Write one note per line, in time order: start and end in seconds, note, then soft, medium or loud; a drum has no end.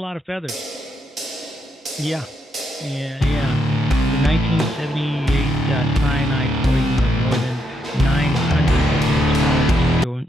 0.48 closed hi-hat medium
1.17 closed hi-hat medium
1.85 closed hi-hat medium
2.54 closed hi-hat medium
3.21 3.89 D2 medium
3.21 3.90 A2 loud
3.21 3.90 D3 medium
3.21 kick loud
3.21 open hi-hat medium
3.90 4.24 C3 medium
3.90 4.24 G3 loud
3.90 4.24 C4 loud
3.90 kick loud
3.90 open hi-hat medium
4.25 4.58 A2 medium
4.25 4.59 E3 medium
4.25 4.59 A3 medium
4.25 kick loud
4.59 snare loud
4.59 open hi-hat soft
5.27 5.95 D2 medium
5.27 5.95 A2 loud
5.27 5.95 D3 medium
5.27 kick loud
5.27 open hi-hat medium
5.96 6.63 D2 medium
5.96 6.63 A2 medium
5.96 6.64 D3 loud
5.96 kick medium
5.96 open hi-hat medium
6.64 6.97 C3 medium
6.64 6.98 G3 medium
6.64 6.98 C4 loud
6.64 kick loud
6.64 open hi-hat medium
6.98 7.31 A2 medium
6.98 7.32 E3 medium
6.98 7.32 A3 medium
6.98 kick loud
7.31 snare medium
7.31 open hi-hat medium
7.84 snare soft
8.00 8.67 E2 medium
8.00 8.68 B2 loud
8.00 8.68 E3 loud
8.00 kick loud
8.00 open hi-hat medium
8.35 snare medium
8.51 floor tom medium
8.68 9.65 D1 loud
8.68 9.69 D2 medium
8.68 9.69 A2 medium
8.68 9.69 D3 loud
8.68 kick loud
8.68 crash loud
9.02 ride medium
9.35 ride loud
9.69 10.01 E1 medium
9.69 10.02 E2 medium
9.69 10.03 B2 medium
9.69 10.03 E3 medium
9.69 kick loud
9.69 ride medium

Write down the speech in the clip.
lot of feathers. Yeah, yeah, yeah. The 1978 uh, cyanide poisoning of more than 900 of his followers in, jo-